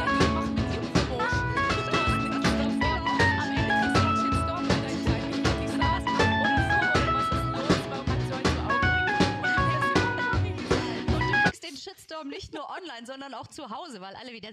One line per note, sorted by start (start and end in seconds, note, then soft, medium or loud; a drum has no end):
0.07 0.20 A3 soft
0.07 0.20 C#4 medium
0.07 0.20 E4 medium
0.07 0.43 C#5 loud
0.07 muted upright bass stroke medium
0.07 snare soft
0.13 snare soft
0.20 0.36 D#2 medium
0.20 0.44 A2 medium
0.20 0.44 E3 medium
0.20 0.45 A3 medium
0.20 0.44 C#4 medium
0.20 0.42 E4 medium
0.20 kick medium
0.20 snare loud
0.20 hi-hat pedal medium
0.44 0.57 A3 soft
0.44 0.58 C#4 soft
0.44 0.57 E4 soft
0.44 muted upright bass stroke medium
0.44 snare soft
0.56 0.73 E1 medium
0.56 0.81 E2 medium
0.56 0.81 B2 loud
0.56 0.82 E3 medium
0.56 0.82 G#3 loud
0.56 0.81 B3 loud
0.56 0.80 E4 loud
0.56 kick loud
0.56 snare soft
0.70 snare soft
0.81 0.93 E3 medium
0.81 0.94 G#3 medium
0.81 0.94 B3 medium
0.81 0.95 E4 medium
0.81 muted upright bass stroke medium
0.81 snare soft
0.94 1.11 C#2 loud
0.94 1.18 E2 medium
0.94 1.19 B2 medium
0.94 1.19 E3 loud
0.94 1.19 G#3 loud
0.94 1.18 B3 loud
0.94 1.17 E4 loud
0.94 kick medium
0.94 snare loud
0.94 hi-hat pedal medium
1.18 1.29 E3 soft
1.18 1.31 G#3 medium
1.18 1.32 B3 medium
1.18 1.32 E4 medium
1.18 1.56 B4 medium
1.18 muted upright bass stroke medium
1.18 snare soft
1.31 1.48 B1 medium
1.31 1.56 E3 medium
1.31 1.56 G#3 medium
1.31 1.55 B3 medium
1.31 1.54 E4 medium
1.31 kick loud
1.31 snare soft
1.55 1.69 E3 soft
1.55 1.69 G#3 soft
1.55 1.70 B3 medium
1.55 1.69 E4 medium
1.55 1.70 C#5 medium
1.55 muted upright bass stroke medium
1.55 snare soft
1.63 snare soft
1.69 1.85 C#2 medium
1.69 1.94 E2 medium
1.69 1.94 B2 medium
1.69 1.94 E3 medium
1.69 1.93 G#3 medium
1.69 1.92 B3 medium
1.69 1.90 E4 medium
1.69 1.92 E5 medium
1.69 kick medium
1.69 snare medium
1.69 hi-hat pedal medium
1.92 2.03 C#2 medium
1.92 2.05 E3 soft
1.92 2.07 G#3 soft
1.92 2.07 B3 medium
1.92 2.06 E4 medium
1.92 2.66 E5 loud
1.92 snare medium
2.06 2.23 A1 medium
2.06 2.31 A2 medium
2.06 2.31 E3 medium
2.06 2.31 A3 medium
2.06 2.30 C#4 medium
2.06 2.28 E4 medium
2.06 kick loud
2.06 snare soft
2.19 snare soft
2.29 2.43 A3 soft
2.29 2.44 C#4 medium
2.29 2.43 E4 medium
2.29 muted upright bass stroke medium
2.29 snare soft
2.43 2.60 C#2 loud
2.43 2.68 A2 loud
2.43 2.68 E3 medium
2.43 2.69 A3 loud
2.43 2.68 C#4 loud
2.43 2.66 E4 loud
2.43 kick medium
2.43 snare loud
2.43 hi-hat pedal medium
2.67 2.81 A3 medium
2.67 2.82 C#4 medium
2.67 2.81 E4 medium
2.67 muted upright bass stroke medium
2.67 snare soft
2.81 2.98 C#2 medium
2.81 3.06 E3 medium
2.81 3.06 A3 medium
2.81 3.06 C#4 medium
2.81 3.04 E4 medium
2.81 2.94 B5 loud
2.81 kick loud
2.81 snare soft
3.06 3.19 A3 soft
3.06 3.20 C#4 soft
3.06 3.19 E4 medium
3.06 3.19 B5 medium
3.06 muted upright bass stroke medium
3.06 snare soft
3.13 snare soft
3.19 3.35 F#2 medium
3.19 3.43 A2 medium
3.19 3.44 E3 medium
3.19 3.44 A3 medium
3.19 3.44 C#4 medium
3.19 3.43 E4 loud
3.19 3.31 A#5 medium
3.19 kick medium
3.19 snare loud
3.19 hi-hat pedal medium
3.31 3.44 A5 medium
3.44 3.56 A3 soft
3.44 3.57 C#4 medium
3.44 3.57 E4 medium
3.44 3.56 G#5 medium
3.44 muted upright bass stroke medium
3.44 snare soft
3.56 3.81 A2 medium
3.56 3.73 A2 medium
3.56 3.81 E3 medium
3.56 3.81 A3 loud
3.56 3.81 C#4 medium
3.56 3.79 E4 medium
3.56 3.69 A5 loud
3.56 kick loud
3.56 snare soft
3.69 3.82 G#5 medium
3.69 snare soft
3.81 3.94 A3 soft
3.81 3.95 C#4 medium
3.81 3.94 E4 medium
3.81 3.94 F#5 loud
3.81 muted upright bass stroke medium
3.81 snare soft
3.94 4.10 F#2 loud
3.94 4.19 A2 medium
3.94 4.19 E3 medium
3.94 4.19 A3 medium
3.94 4.19 C#4 loud
3.94 4.17 E4 medium
3.94 4.06 E5 medium
3.94 kick medium
3.94 snare loud
3.94 hi-hat pedal medium
4.07 4.80 E5 loud
4.19 4.32 A3 soft
4.19 4.33 C#4 medium
4.19 4.32 E4 medium
4.19 muted upright bass stroke medium
4.19 snare soft
4.32 4.48 E2 medium
4.32 4.56 E3 medium
4.32 4.57 A3 medium
4.32 4.57 C#4 medium
4.32 4.55 E4 medium
4.32 kick loud
4.32 snare soft
4.56 4.68 A3 soft
4.56 4.69 C#4 medium
4.56 4.69 E4 medium
4.56 muted upright bass stroke medium
4.56 snare soft
4.63 snare soft
4.69 4.85 F#2 loud
4.69 4.93 A2 medium
4.69 4.93 E3 loud
4.69 4.94 A3 loud
4.69 4.93 C#4 loud
4.69 4.91 E4 loud
4.69 kick medium
4.69 snare loud
4.69 hi-hat pedal medium
4.92 5.03 F#2 medium
4.92 5.06 A3 medium
4.92 5.07 C#4 medium
4.92 5.06 E4 medium
4.92 snare soft
5.06 5.23 A1 medium
5.06 5.31 A2 medium
5.06 5.31 E3 medium
5.06 5.31 A3 medium
5.06 5.31 C#4 medium
5.06 5.29 E4 loud
5.06 kick loud
5.06 snare soft
5.19 snare soft
5.30 5.43 A3 medium
5.30 5.44 C#4 medium
5.30 5.44 E4 medium
5.30 muted upright bass stroke medium
5.30 snare soft
5.43 5.60 C#2 loud
5.43 5.68 A2 loud
5.43 5.68 E3 loud
5.43 5.69 A3 loud
5.43 5.69 C#4 medium
5.43 5.67 E4 loud
5.43 kick medium
5.43 snare loud
5.43 hi-hat pedal medium
5.68 5.81 A3 medium
5.68 5.82 C#4 medium
5.68 5.82 E4 medium
5.68 muted upright bass stroke medium
5.68 snare soft
5.81 5.98 C#2 medium
5.81 6.06 E3 medium
5.81 6.06 A3 medium
5.81 6.06 C#4 medium
5.81 6.04 E4 medium
5.81 5.94 B5 loud
5.81 kick loud
5.81 snare soft
6.06 6.20 A3 soft
6.06 6.20 C#4 soft
6.06 6.19 E4 medium
6.06 6.19 B5 medium
6.06 muted upright bass stroke medium
6.06 snare soft
6.13 snare soft
6.19 6.35 F#2 medium
6.19 6.44 A2 medium
6.19 6.44 E3 medium
6.19 6.45 A3 medium
6.19 6.45 C#4 medium
6.19 6.43 E4 medium
6.19 6.31 A5 loud
6.19 kick medium
6.19 snare loud
6.19 hi-hat pedal loud
6.32 6.44 A5 loud
6.44 6.57 A3 soft
6.44 6.58 C#4 soft
6.44 6.57 E4 medium
6.44 6.58 G#5 medium
6.44 muted upright bass stroke medium
6.44 snare soft
6.56 6.73 E1 medium
6.56 6.81 E2 medium
6.56 6.81 B2 medium
6.56 6.81 E3 medium
6.56 6.82 G#3 medium
6.56 6.81 B3 medium
6.56 6.80 E4 loud
6.56 6.69 G5 loud
6.56 kick loud
6.56 snare soft
6.69 6.82 G#5 medium
6.69 snare soft
6.81 6.94 E3 soft
6.81 6.94 G#3 soft
6.81 6.95 B3 medium
6.81 6.95 E4 medium
6.81 6.94 F#5 medium
6.81 muted upright bass stroke medium
6.81 snare soft
6.94 7.10 C#2 loud
6.94 7.19 E2 medium
6.94 7.19 B2 medium
6.94 7.19 E3 medium
6.94 7.19 G#3 medium
6.94 7.18 B3 loud
6.94 7.16 E4 medium
6.94 7.06 E5 medium
6.94 kick medium
6.94 snare loud
6.94 hi-hat pedal medium
7.07 7.80 E5 medium
7.18 7.29 E3 soft
7.18 7.31 G#3 medium
7.18 7.32 B3 soft
7.18 7.32 E4 medium
7.18 muted upright bass stroke medium
7.18 snare soft
7.31 7.48 B1 medium
7.31 7.56 E3 medium
7.31 7.56 G#3 medium
7.31 7.55 B3 medium
7.31 7.54 E4 medium
7.31 kick loud
7.31 snare soft
7.55 7.69 E3 soft
7.55 7.69 G#3 medium
7.55 7.69 B3 medium
7.55 7.69 E4 medium
7.55 muted upright bass stroke medium
7.55 snare soft
7.63 snare soft
7.69 7.85 C#2 medium
7.69 7.94 E2 medium
7.69 7.94 B2 loud
7.69 7.94 E3 medium
7.69 7.94 G#3 loud
7.69 7.94 B3 loud
7.69 7.92 E4 loud
7.69 kick medium
7.69 snare loud
7.69 hi-hat pedal medium
7.93 8.03 C#2 medium
7.93 8.07 E3 soft
7.93 8.08 G#3 soft
7.93 8.07 B3 medium
7.93 8.07 E4 medium
7.93 snare soft
8.07 8.23 B1 medium
8.07 8.31 B2 medium
8.07 8.32 F#3 loud
8.07 8.32 B3 medium
8.07 8.31 D#4 loud
8.07 8.30 F#4 medium
8.07 kick loud
8.07 snare soft
8.19 snare soft
8.31 8.44 B3 soft
8.31 8.44 D#4 medium
8.31 8.45 F#4 medium
8.31 muted upright bass stroke medium
8.31 snare soft
8.44 8.61 D#2 loud
8.44 8.69 B2 medium
8.44 8.69 F#3 medium
8.44 8.69 B3 loud
8.44 8.68 D#4 medium
8.44 8.67 F#4 loud
8.44 kick medium
8.44 snare loud
8.44 hi-hat pedal medium
8.68 8.81 B3 soft
8.68 8.83 D#4 medium
8.68 8.82 F#4 medium
8.68 8.82 C#5 medium
8.68 muted upright bass stroke medium
8.68 snare soft
8.81 8.98 E2 medium
8.81 9.06 F#3 medium
8.81 9.07 B3 medium
8.81 9.06 D#4 medium
8.81 9.04 F#4 medium
8.81 9.07 F#5 loud
8.81 kick loud
8.81 snare soft
9.06 9.20 B3 soft
9.06 9.20 D#4 soft
9.06 9.19 F#4 medium
9.06 9.44 G#5 medium
9.06 muted upright bass stroke medium
9.06 snare soft
9.14 snare soft
9.20 9.36 G#2 medium
9.20 9.44 B2 medium
9.20 9.44 F#3 medium
9.20 9.45 B3 medium
9.20 9.44 D#4 medium
9.20 9.43 F#4 loud
9.20 kick medium
9.20 snare loud
9.20 hi-hat pedal medium
9.44 9.57 B3 soft
9.44 9.58 D#4 soft
9.44 9.57 F#4 medium
9.44 9.57 F#5 medium
9.44 muted upright bass stroke medium
9.44 snare soft
9.57 9.82 B2 medium
9.57 9.73 B2 medium
9.57 9.82 F#3 medium
9.57 9.82 B3 medium
9.57 9.82 D#4 medium
9.57 9.80 F#4 medium
9.57 9.81 C#5 loud
9.57 kick loud
9.57 snare soft
9.70 snare soft
9.81 9.94 B3 soft
9.81 9.95 D#4 medium
9.81 9.95 F#4 medium
9.81 9.95 C#5 loud
9.81 muted upright bass stroke medium
9.81 snare soft
9.95 10.11 G#2 loud
9.95 10.19 B2 medium
9.95 10.19 F#3 medium
9.95 10.20 B3 medium
9.95 10.18 D#4 loud
9.95 10.17 F#4 medium
9.95 10.18 B4 medium
9.95 kick medium
9.95 snare loud
9.95 hi-hat pedal medium
10.18 10.31 B3 soft
10.18 10.32 D#4 medium
10.18 10.32 F#4 medium
10.18 10.32 B4 loud
10.18 muted upright bass stroke medium
10.18 snare soft
10.31 10.49 F#2 loud
10.31 10.56 F#3 medium
10.31 10.57 B3 medium
10.31 10.57 D#4 medium
10.31 10.55 F#4 medium
10.31 kick loud
10.31 snare soft
10.57 10.70 B3 soft
10.57 10.70 D#4 medium
10.57 10.70 F#4 medium
10.57 muted upright bass stroke medium
10.57 snare soft
10.64 snare soft
10.69 10.86 G#2 medium
10.69 10.94 B2 medium
10.69 10.94 F#3 medium
10.69 10.95 B3 loud
10.69 10.95 D#4 loud
10.69 10.93 F#4 loud
10.69 kick loud
10.69 snare loud
10.69 hi-hat pedal medium
10.94 11.04 A2 medium
10.94 11.07 B3 soft
10.94 11.08 D#4 medium
10.94 11.08 F#4 medium
10.94 snare soft
11.07 11.24 B1 loud
11.07 11.32 B2 medium
11.07 11.32 F#3 medium
11.07 11.33 B3 loud
11.07 11.32 D#4 loud
11.07 11.30 F#4 loud
11.07 kick loud
11.07 snare soft
11.20 11.33 B5 medium
11.20 snare soft
11.31 11.45 B3 soft
11.31 11.45 D#4 medium
11.31 11.45 F#4 medium
11.31 11.45 G#5 loud
11.31 muted upright bass stroke medium
11.31 snare soft
11.45 11.52 D#2 loud
11.45 11.52 B2 medium
11.45 11.52 F#3 medium
11.45 11.52 B3 loud
11.45 11.52 D#4 medium
11.45 11.52 F#4 medium
11.45 11.52 F#5 loud
11.45 kick medium
11.45 snare loud
11.45 hi-hat pedal medium